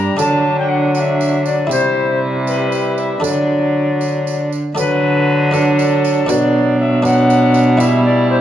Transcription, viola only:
0.00 0.18 D4 medium
0.20 1.68 D4 medium
1.70 3.20 E4 medium
3.24 4.55 D4 medium
4.78 5.50 D4 medium
5.54 6.28 D4 medium
6.30 7.04 D4 medium
7.05 7.81 D4 medium
7.80 8.41 E4 medium

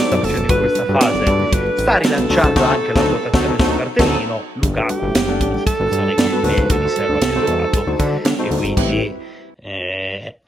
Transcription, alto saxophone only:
0.00 0.26 D5 loud
0.25 0.50 A4 medium
0.50 1.03 B4 loud
1.02 1.55 D5 loud
1.54 2.00 B4 loud
1.99 2.07 G#4 medium
2.06 2.44 A4 medium
2.45 4.08 A4 loud
4.89 5.63 G4 medium
5.66 6.46 A4 loud
6.44 6.72 B4 loud
6.71 8.52 A4 loud
8.78 9.02 E4 medium

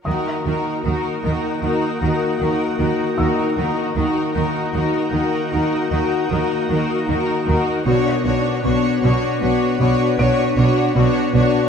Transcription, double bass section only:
0.06 0.14 D#2 soft
0.46 0.54 D#2 soft
0.86 0.94 D#2 soft
1.25 1.33 D#2 soft
1.64 1.72 D#2 soft
2.03 2.11 D#2 soft
2.41 2.49 D#2 soft
2.80 2.88 D#2 soft
3.19 3.27 D#2 soft
3.58 3.66 D#2 soft
3.96 4.04 D#2 soft
4.36 4.44 D#2 soft
4.75 4.83 D#2 soft
5.14 5.22 D#2 soft
5.53 5.61 D#2 soft
5.92 6.00 D#2 soft
6.31 6.39 D#2 soft
6.70 6.78 D#2 soft
7.09 7.17 D#2 soft
7.49 7.57 D#2 soft
7.86 7.94 B1 soft
8.25 8.33 B1 soft
8.65 8.73 B1 medium
9.04 9.12 B1 soft
9.42 9.50 B1 soft
9.81 9.89 B1 medium
10.20 10.28 B1 soft
10.57 10.65 B1 soft
10.96 11.04 B1 soft
11.35 11.43 B1 soft

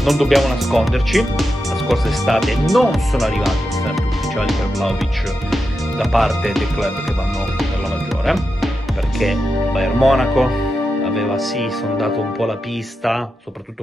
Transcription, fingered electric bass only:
0.24 0.33 A#1 loud
0.61 0.73 F2 medium
0.76 0.85 D#2 medium
0.87 1.23 G1 medium
1.28 1.61 G1 medium
1.65 1.76 F2 medium
1.91 2.02 C2 medium
2.05 2.14 D2 medium
2.17 2.28 G2 medium
2.57 2.66 G1 medium
2.94 3.30 G1 medium
3.35 3.68 G1 medium
3.72 3.83 F2 medium
4.12 4.21 F1 medium
4.38 4.51 G1 medium
4.49 4.61 G2 medium
4.64 4.91 G2 medium
4.90 4.99 F1 medium
5.01 5.37 F1 medium
5.41 5.75 F1 medium
5.79 5.90 D#2 medium
6.04 6.16 A#1 medium
6.19 6.28 D2 medium
6.30 6.42 F2 medium
6.71 6.80 F1 medium
7.08 7.43 F1 medium
7.48 7.82 F1 medium
7.85 7.97 D#2 medium
8.26 8.53 F2 medium
8.51 8.61 F1 medium
8.89 10.66 G1 medium

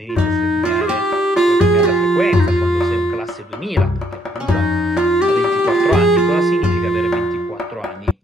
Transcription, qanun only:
0.18 1.63 D#4 medium
0.65 1.36 F4 medium
0.89 1.67 G4 medium
1.37 1.83 F4 medium
1.61 1.85 G#4 medium
1.79 3.04 G4 medium
1.83 2.32 F4 medium
2.33 2.47 F4 medium
2.48 3.82 F4 medium
4.40 5.95 C#4 medium
4.48 5.93 D#4 medium
4.97 6.18 F4 medium
5.22 5.28 G4 medium
5.28 5.36 G4 medium
5.36 5.43 G4 medium
5.43 5.51 G4 soft
5.52 5.58 G4 medium
5.59 5.64 G4 soft
5.64 5.74 G4 medium
5.75 5.79 G4 soft
5.80 5.99 G4 medium
5.93 7.14 G#4 medium
6.18 6.63 F4 medium
6.64 7.98 F4 medium

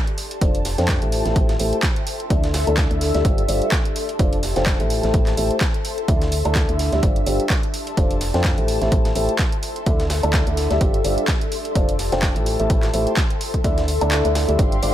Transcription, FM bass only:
0.41 0.76 F1 loud
0.78 0.99 F2 loud
1.02 1.23 A1 loud
1.26 1.34 A1 loud
1.36 1.57 A1 medium
1.60 1.72 A1 loud
2.30 2.65 D2 loud
2.67 2.88 D2 medium
2.91 3.12 D2 loud
3.15 3.23 D2 loud
3.25 3.46 G1 medium
3.48 3.61 G1 loud
4.19 4.54 F1 loud
4.56 4.77 F1 medium
4.80 5.01 A1 medium
5.03 5.12 A1 loud
5.14 5.35 A1 loud
5.37 5.50 A1 loud
6.08 6.43 D2 loud
6.45 6.66 D2 loud
6.69 6.90 D2 loud
6.92 7.01 D2 loud
7.03 7.24 G1 medium
7.26 7.39 G1 medium
7.97 8.32 F1 loud
8.34 8.55 F2 loud
8.58 8.79 A1 loud
8.81 8.90 A1 loud
8.92 9.13 A1 medium
9.15 9.28 A1 medium
9.86 10.21 D2 loud
10.23 10.44 D2 loud
10.47 10.68 D2 loud
10.71 10.79 D2 loud
10.81 11.02 G1 medium
11.05 11.17 G1 loud
11.75 12.10 F1 loud
12.12 12.33 F1 loud
12.36 12.57 A1 loud
12.60 12.68 A1 loud
12.70 12.91 A1 medium
12.94 13.06 A1 loud
13.64 13.99 D2 loud
14.01 14.22 D2 loud
14.25 14.46 D2 medium
14.48 14.57 D2 loud
14.59 14.80 G1 medium
14.83 14.94 G1 medium

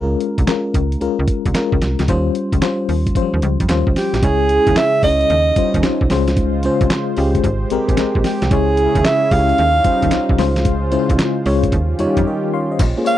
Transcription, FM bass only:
0.00 0.16 C#2 loud
0.38 0.46 C2 medium
0.75 0.96 C#2 medium
1.01 1.08 C#2 soft
1.19 1.26 C#2 medium
1.46 1.53 C2 loud
1.73 1.80 C#2 medium
1.82 1.96 C2 medium
1.99 2.07 C#2 loud
2.08 2.30 D#2 loud
2.53 2.60 C#2 medium
2.89 3.11 D#2 medium
3.33 3.41 D#2 medium
3.43 3.57 C#2 loud
3.60 3.67 F2 medium
3.69 3.83 D#2 loud
3.87 3.94 C#2 medium
4.14 4.21 A#1 loud
4.23 4.59 C#2 loud
4.67 4.74 D#2 loud
5.03 5.25 C#2 loud
5.30 5.52 D#2 loud
5.57 5.64 D#2 soft
5.75 5.82 D#2 loud
5.84 5.91 C2 medium
6.01 6.09 C2 medium
6.11 6.69 C#2 loud
6.81 6.88 C2 medium
7.18 7.39 C#2 medium
7.44 7.66 G#1 loud
7.71 7.78 A#1 soft
7.89 7.96 A#1 medium
8.16 8.23 A#1 medium
8.42 8.50 C2 loud
8.51 8.88 C#2 loud
8.95 9.03 D#2 loud
9.31 9.53 C#2 loud
9.59 9.80 D#2 loud
9.85 9.92 D#2 medium
10.03 10.10 D#2 loud
10.12 10.19 C2 medium
10.30 10.37 C2 medium
10.39 10.97 C#2 loud
11.10 11.17 C2 medium
11.46 11.68 C#2 loud
11.72 11.94 D#2 loud
12.00 12.07 F2 medium
12.17 12.24 F2 loud
12.80 12.94 A#1 loud

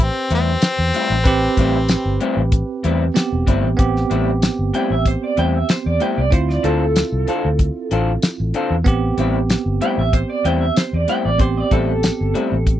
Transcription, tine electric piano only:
0.00 1.21 C4 medium
0.00 1.22 G4 medium
0.00 1.20 B4 medium
1.24 3.12 C4 medium
1.24 3.13 G4 loud
1.24 3.11 B4 medium
3.14 3.76 B3 medium
3.14 3.77 C4 medium
3.14 3.78 G4 medium
3.77 6.27 B3 medium
3.77 6.28 C4 medium
3.77 6.29 G4 medium
6.31 8.81 C4 medium
6.31 8.82 E4 medium
6.31 8.83 F4 medium
8.84 11.35 B3 medium
8.84 11.36 C4 medium
8.84 11.37 G4 medium
11.38 12.79 B3 medium
11.38 12.79 C4 medium
11.38 12.79 G4 medium

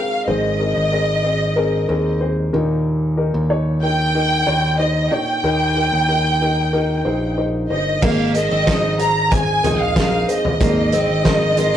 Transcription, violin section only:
0.00 0.27 F5 medium
0.27 2.17 D#5 medium
3.84 4.76 G5 medium
4.80 5.12 D#5 medium
5.12 7.38 G5 medium
7.72 8.01 D#5 medium
8.03 8.35 F5 medium
8.36 8.96 D#5 medium
9.01 9.32 A#5 medium
9.32 9.80 G#5 medium
9.80 10.28 F5 medium
10.29 11.77 D#5 medium

